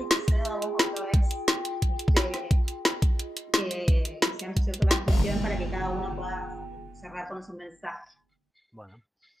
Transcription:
Already playing: ambient pad F4 G#4
0.06 ambient pad G5
0.11 snare, closed hi-hat
0.28 kick, closed hi-hat
0.45 closed hi-hat
0.62 closed hi-hat
0.79 snare, closed hi-hat
0.96 closed hi-hat
1.14 kick, closed hi-hat
1.31 closed hi-hat
1.48 snare, closed hi-hat
1.65 closed hi-hat
1.82 kick, closed hi-hat
1.99 closed hi-hat
2.08 kick
2.17 snare, closed hi-hat
2.34 snare, closed hi-hat
2.51 kick, closed hi-hat
2.68 closed hi-hat
2.80 ambient pad D#5
2.85 snare, closed hi-hat
3.02 kick, closed hi-hat
3.19 closed hi-hat
3.37 closed hi-hat
3.54 snare, closed hi-hat
3.71 closed hi-hat
3.88 kick, closed hi-hat
4.05 closed hi-hat
4.22 snare, closed hi-hat
4.39 closed hi-hat
4.57 kick, closed hi-hat
4.74 closed hi-hat
4.82 kick
4.91 snare, closed hi-hat
5.08 wobble bass F1, ambient pad F4, kick, crash, impact
5.13 ambient pad G#4
5.35 ambient pad G5

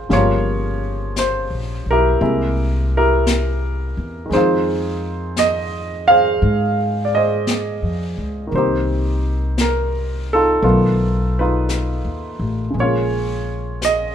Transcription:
Already playing: grand piano G#3 C4 F4 G#4 C5
0.09 upright bass G1, grand piano C#3 F3 G3 A#3 C#5, brush sweep, snare
0.14 grand piano F4 A#4
1.16 grand piano C5, brush sweep, snare, hi-hat pedal
1.50 upright bass A#1
1.86 upright bass B1
1.91 grand piano E4 G4 A#4
2.20 upright bass C2, grand piano C3 G#3 A#3 E4, brush sweep
2.97 grand piano E4 G4 A#4
3.27 brush sweep, snare, hi-hat pedal
3.97 upright bass E2
4.26 grand piano D#3 G#3
4.31 upright bass F2, grand piano C4 D#4 C5, brush sweep, snare
4.35 grand piano F4 G#4
5.36 grand piano D#5, brush sweep, snare, hi-hat pedal
6.08 grand piano G#4 C5 F5
6.41 upright bass G#2, brush sweep
7.05 grand piano D5
7.15 grand piano G#4 C5 D#5
7.47 brush sweep, snare, hi-hat pedal
7.82 upright bass F2
8.18 upright bass C#2
8.47 grand piano D#3 A#3
8.52 upright bass C2, grand piano C4 C5, brush sweep
8.57 grand piano D#4 G4
9.58 grand piano A#4, brush sweep, snare, hi-hat pedal
10.33 grand piano D#4 F4 A4
10.62 upright bass B1, grand piano D#3 A3 B3 F4, brush sweep
11.39 grand piano D#4 F4 B4
11.69 brush sweep, snare, hi-hat pedal
12.04 upright bass D#2
12.39 upright bass A1
12.70 upright bass A#1, grand piano C#3 G#3
12.75 grand piano A#3, brush sweep
12.80 grand piano C#4 F4 G#4 C#5
13.82 grand piano D#5, brush sweep, snare, hi-hat pedal

